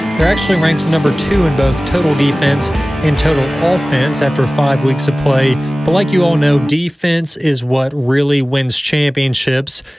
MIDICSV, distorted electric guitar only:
0, 0, Header, 1, 2, 480
1, 0, Start_track
1, 0, Tempo, 567644
1, 410, Time_signature, 4, 2, 24, 8
1, 7646, End_track
2, 0, Start_track
2, 0, Title_t, "Distorted electric guitar"
2, 0, Program_c, 0, 30
2, 0, Note_on_c, 0, 45, 85
2, 26, Note_on_c, 0, 57, 64
2, 64, Note_on_c, 0, 52, 50
2, 144, Note_off_c, 0, 57, 0
2, 145, Note_on_c, 0, 43, 99
2, 146, Note_off_c, 0, 45, 0
2, 163, Note_off_c, 0, 52, 0
2, 167, Note_on_c, 0, 50, 99
2, 179, Note_on_c, 0, 55, 113
2, 281, Note_off_c, 0, 55, 0
2, 291, Note_on_c, 0, 55, 72
2, 317, Note_off_c, 0, 50, 0
2, 327, Note_on_c, 0, 50, 58
2, 393, Note_off_c, 0, 43, 0
2, 403, Note_on_c, 0, 43, 85
2, 405, Note_off_c, 0, 50, 0
2, 415, Note_on_c, 0, 50, 95
2, 427, Note_off_c, 0, 55, 0
2, 437, Note_on_c, 0, 55, 99
2, 737, Note_off_c, 0, 55, 0
2, 747, Note_on_c, 0, 55, 70
2, 770, Note_off_c, 0, 50, 0
2, 780, Note_on_c, 0, 50, 52
2, 855, Note_off_c, 0, 43, 0
2, 865, Note_on_c, 0, 43, 76
2, 878, Note_off_c, 0, 50, 0
2, 888, Note_on_c, 0, 50, 99
2, 903, Note_off_c, 0, 55, 0
2, 913, Note_on_c, 0, 55, 95
2, 1092, Note_off_c, 0, 43, 0
2, 1102, Note_on_c, 0, 43, 67
2, 1108, Note_off_c, 0, 50, 0
2, 1118, Note_on_c, 0, 50, 71
2, 1126, Note_off_c, 0, 55, 0
2, 1136, Note_on_c, 0, 55, 73
2, 1217, Note_off_c, 0, 55, 0
2, 1227, Note_on_c, 0, 55, 63
2, 1258, Note_off_c, 0, 50, 0
2, 1268, Note_on_c, 0, 50, 57
2, 1466, Note_off_c, 0, 55, 0
2, 1475, Note_off_c, 0, 43, 0
2, 1477, Note_on_c, 0, 55, 62
2, 1497, Note_off_c, 0, 50, 0
2, 1507, Note_on_c, 0, 50, 56
2, 1584, Note_on_c, 0, 43, 66
2, 1604, Note_off_c, 0, 50, 0
2, 1614, Note_on_c, 0, 50, 67
2, 1615, Note_off_c, 0, 55, 0
2, 1625, Note_on_c, 0, 55, 80
2, 1689, Note_off_c, 0, 55, 0
2, 1699, Note_on_c, 0, 55, 64
2, 1736, Note_off_c, 0, 50, 0
2, 1746, Note_on_c, 0, 50, 57
2, 1797, Note_off_c, 0, 43, 0
2, 1808, Note_on_c, 0, 43, 80
2, 1820, Note_off_c, 0, 50, 0
2, 1830, Note_on_c, 0, 50, 86
2, 1831, Note_off_c, 0, 55, 0
2, 1842, Note_on_c, 0, 55, 84
2, 1926, Note_off_c, 0, 55, 0
2, 1936, Note_on_c, 0, 55, 67
2, 1963, Note_off_c, 0, 50, 0
2, 1973, Note_on_c, 0, 50, 51
2, 2042, Note_off_c, 0, 43, 0
2, 2052, Note_on_c, 0, 43, 78
2, 2065, Note_off_c, 0, 50, 0
2, 2075, Note_on_c, 0, 50, 68
2, 2080, Note_off_c, 0, 55, 0
2, 2090, Note_on_c, 0, 55, 85
2, 2160, Note_off_c, 0, 55, 0
2, 2171, Note_on_c, 0, 55, 63
2, 2193, Note_off_c, 0, 50, 0
2, 2203, Note_on_c, 0, 50, 55
2, 2283, Note_off_c, 0, 50, 0
2, 2293, Note_on_c, 0, 50, 81
2, 2295, Note_off_c, 0, 55, 0
2, 2296, Note_off_c, 0, 43, 0
2, 2309, Note_on_c, 0, 57, 81
2, 2327, Note_on_c, 0, 62, 105
2, 2650, Note_off_c, 0, 50, 0
2, 2653, Note_on_c, 0, 50, 81
2, 2663, Note_off_c, 0, 57, 0
2, 2667, Note_on_c, 0, 57, 92
2, 2680, Note_off_c, 0, 62, 0
2, 2684, Note_on_c, 0, 62, 105
2, 5613, Note_off_c, 0, 50, 0
2, 5626, Note_off_c, 0, 57, 0
2, 5643, Note_off_c, 0, 62, 0
2, 7646, End_track
0, 0, End_of_file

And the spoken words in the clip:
They're actually ranked number two in both total defense and total offense after five weeks of play. But like you all know, defense is what really wins championships.